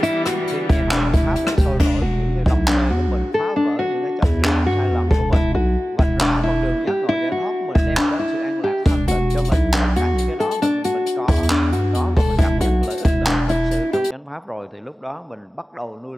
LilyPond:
<<
  \new Staff \with { instrumentName = "Nylon-string guitar" } { \time 4/4 \key e \minor \tempo 4 = 136 e'8 fis'4 e'8 d'8 e'4 g'8 | d'8 fis'4 e'8 d'8 fis'4 a'8 | d'8 fis'4 e'8 d'8 fis'4 a'8 | e'8 fis'4 e'8 d'8 e'4 g'8 |
e'8 fis'4 e'8 d'8 e'4 g'8 | d'8 fis'4 e'8 d'8 fis'4 a'8 | d'8 fis'4 e'8 d'8 fis'4 a'8 | e'8 fis'4 e'8 d'8 e'4 g'8 | }
  \new Staff \with { instrumentName = "String section" } { \clef bass \time 4/4 \key e \minor <e g b>1 | r1 | r1 | r1 |
r1 | r1 | r1 | r1 | }
  \new Staff \with { instrumentName = "808-style bass" } { \clef bass \time 4/4 \key e \minor r4. e,,4 e,,8 r8 e,,8 | e,,8 e,,4 b,,4 e,16. b,,16. r8. | r4. e,4 g,8 e,8 e,,8 | e,,8 b,,8 r8 e,,4.~ e,,16 r8. |
r4. e,,8 r2 | e,,8 e,,4 b,,4 e,16. b,,16. r8. | r4. e,4 g,8 e,8 e,,8 | e,,8 b,,8 r8 e,,4.~ e,,16 r8. | }
  \new DrumStaff \with { instrumentName = "Drums" } \drummode { \time 4/4 hh8 <hh ss>8 hh8 <hh bd>8 <hc hh>8 <hh bd>8 hh16 ss16 <hh bd>8 | <cymc bd>4 r8 bd8 hc4 r4 | r4 r8 bd8 hc4 r8 bd8 | bd4 r8 bd8 hc4 r4 |
r4 r8 bd8 hc4 r4 | <hh bd>8 hh8 \tuplet 3/2 { hh16 hh16 hh16 <hh bd>16 r16 r16 } <hc hh>8 hh8 hh8 hh16 hh16 | hh8 hh8 \tuplet 3/2 { hh16 r16 r16 <hh hho bd>16 hh16 hh16 } hc8 hh8 hh8 <hho bd>8 | <hh bd>8 hh8 \tuplet 3/2 { hh16 hh16 hh16 <hh bd>16 r16 r16 } <hc hh>8 hh8 hh8 hh16 hh16 | }
>>